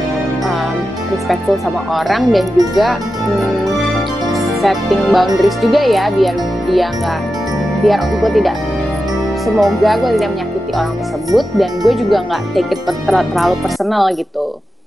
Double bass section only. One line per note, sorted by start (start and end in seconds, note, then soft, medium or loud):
0.00 0.97 C2 medium
0.97 1.84 F2 medium
2.06 2.52 A#1 medium
2.61 3.06 F1 medium
3.15 3.60 A1 medium
3.68 4.13 A1 medium
4.21 4.71 G1 medium
4.75 5.30 F1 medium
5.29 6.18 A#1 medium
6.39 6.82 A#1 medium
6.93 7.36 F1 medium
7.48 7.90 D2 medium
8.01 8.44 D2 medium
8.55 9.59 C2 medium
9.63 10.51 F2 medium
10.73 11.16 A#1 medium
11.27 11.70 F1 medium
11.82 12.24 A1 medium
12.35 12.77 A1 medium
12.89 13.39 G1 medium
13.42 13.76 F1 medium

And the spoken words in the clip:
um, respectful sama orang dan juga mm, setting boundaries juga ya biar dia nggak biar gue tidak semoga gue tidak menyakiti orang tersebut dan gue juga nggak take it per- ter- terlalu personal gitu